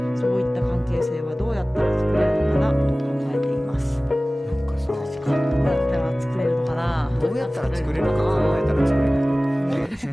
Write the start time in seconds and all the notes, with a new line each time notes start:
Already playing: B2 B3 D#4 B4 C#5
0.23 B4
0.45 muted fingered electric bass stroke
0.61 A#1
0.94 B4
1.00 A#4
1.39 B1
1.75 G#1 G#3 D#4 F#4
1.80 A#4 C5
2.14 G#3 D#4 F#4
2.19 A#4 D#5
2.40 D2
2.53 C#2 C#3 B3 D#4 C#5
2.58 E4 C#5
3.34 B4
3.57 muted fingered electric bass stroke
3.73 B1
4.10 A#4
4.51 C#2
4.89 G#4
5.26 C#3 B3 D#4
5.31 E4 D#5
5.52 C2
5.65 B1 B2 B3 D#4 C#5
5.70 B4 C#5
6.39 C#5
6.44 B4
6.69 muted fingered electric bass stroke
6.86 A#1
7.22 A#4
7.63 B1
7.98 G#3 D#4 F#4 G#4
8.03 G#1 A#4 C5
8.37 G#3 D#4 F#4
8.43 A#4 C5
8.64 D2
8.77 C#2 C#3 C#4 E4
8.82 B4 C#5
8.90 D#5
9.80 muted fingered electric bass stroke